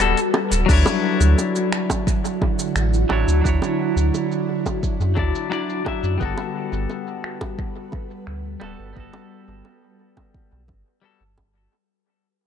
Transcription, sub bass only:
0.00 0.14 D1 medium
0.51 0.66 D1 medium
0.69 0.83 D2 medium
1.20 1.35 D2 medium
2.75 3.05 A1 medium
3.10 3.25 A1 medium
3.28 3.42 D2 medium
3.45 3.59 D2 medium
3.96 4.11 D2 medium
5.00 5.19 F#2 medium
5.17 5.32 D2 medium
6.03 6.18 F#2 medium
6.21 6.35 G1 medium
6.72 6.87 G1 medium
8.27 8.56 D2 medium
8.62 8.76 D1 medium
8.79 8.94 G1 medium
8.96 9.11 G1 medium
9.48 9.62 G1 medium
10.52 10.70 B1 medium
10.69 10.83 G1 medium
11.20 11.68 G1 medium

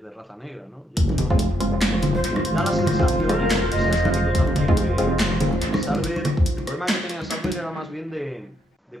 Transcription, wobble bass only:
0.97 1.59 F1 loud
1.60 2.22 F1 loud
2.24 3.07 G#1 medium
3.08 3.70 F1 loud
3.71 4.34 F1 medium
4.35 4.97 F1 loud
4.98 5.60 F1 loud
5.62 6.03 G#1 loud

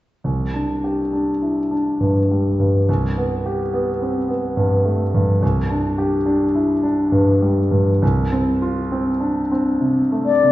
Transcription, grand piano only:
0.24 2.84 C2 soft
0.54 1.01 D4 soft
0.84 1.31 G4 soft
1.13 1.60 D4 soft
1.42 1.71 E4 soft
1.71 2.18 D4 soft
2.00 2.47 G2 soft
2.31 2.77 G3 soft
2.60 2.88 G2 soft
2.89 5.38 C2 soft
3.18 3.62 B3 soft
3.46 3.90 G4 soft
3.74 4.18 B3 soft
4.02 4.29 C4 soft
4.28 4.74 B3 soft
4.57 5.02 G2 soft
4.85 5.31 A3 soft
5.14 5.42 G2 soft
5.42 7.98 C2 soft
5.70 6.16 D4 soft
5.98 6.44 G4 soft
6.26 6.73 D4 soft
6.55 6.84 E4 soft
6.83 7.30 D4 soft
7.12 7.60 G2 soft
7.42 7.90 G3 soft
7.71 8.01 G2 soft
8.02 10.51 C2 soft
8.32 8.79 C4 soft
8.62 9.09 F4 soft
8.92 9.39 C4 soft
9.20 9.51 D4 soft
9.52 10.00 C4 soft
9.81 10.31 C3 soft
10.12 10.51 A3 soft
10.44 10.51 C3 soft

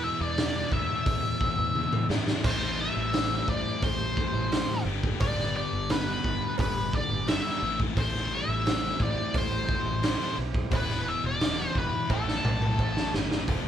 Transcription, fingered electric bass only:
0.00 0.12 E2 loud
0.20 0.64 E2 medium
0.72 0.86 E2 medium
1.06 1.50 E2 medium
1.59 1.88 E2 medium
2.10 2.39 G#2 medium
2.44 2.88 A1 medium
2.97 3.40 A1 medium
3.48 3.63 A1 medium
3.83 4.26 A1 medium
4.34 4.63 A1 medium
4.85 5.15 G1 medium
5.21 5.65 G1 loud
5.73 6.16 G1 medium
6.25 6.39 G1 medium
6.59 7.02 G1 medium
7.11 7.40 G1 medium
7.62 7.91 A1 medium
7.97 8.40 A1 loud
8.48 8.92 A1 medium
9.00 9.14 A1 medium
9.35 9.78 A1 medium
9.86 10.15 A1 medium
10.38 10.67 B1 medium
10.72 11.16 E1 loud
11.24 11.68 E1 medium
11.76 11.90 E1 medium
12.10 12.39 A1 medium
12.45 12.76 B1 medium
12.79 13.10 A1 medium
13.14 13.45 G1 medium
13.48 13.67 F1 medium

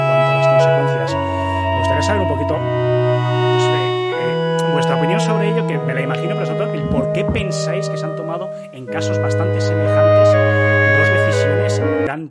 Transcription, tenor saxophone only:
0.00 1.06 E4 medium
1.08 2.49 E4 medium
2.53 3.79 D#4 medium
4.12 5.67 E4 medium
5.72 6.53 B3 medium
6.52 7.33 G#3 soft
7.31 8.55 G3 medium
8.87 11.83 G#3 medium
11.82 12.07 C#4 medium

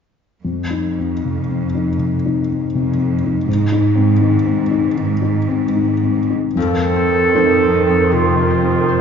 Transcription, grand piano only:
0.45 1.95 F2 soft
0.71 1.12 D#4 soft
0.99 1.39 C4 soft
1.25 1.65 C3 soft
1.48 1.89 C4 soft
1.75 2.15 D#4 soft
1.98 2.39 C3 soft
2.26 2.65 D#4 soft
2.50 2.89 C4 soft
2.75 3.14 C3 soft
2.97 3.37 C4 soft
3.24 3.48 D#4 soft
3.47 4.92 G#2 soft
3.72 4.12 D#4 soft
3.96 4.36 C4 soft
4.21 4.61 D#3 soft
4.46 4.86 C4 soft
4.71 5.12 D#4 soft
4.97 5.38 D#3 soft
5.22 5.64 D#4 soft
5.49 5.92 C4 soft
5.76 6.19 D#3 soft
6.03 6.46 C4 soft
6.30 6.57 D#4 soft
6.56 7.32 F2 soft
7.35 9.01 C4 soft
7.35 9.01 D#4 soft
7.35 9.01 C5 soft

